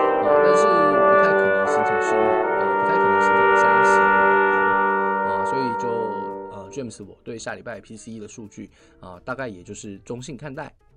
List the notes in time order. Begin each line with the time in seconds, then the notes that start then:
Already playing: G2 D#3 C4
0.24 D3 G3 D4 D5
0.59 A#2
0.92 A2 D4 D5
1.29 G2
1.65 D3 F#3 F#4 A4
2.04 A2
2.43 G2 G3 D4 A#4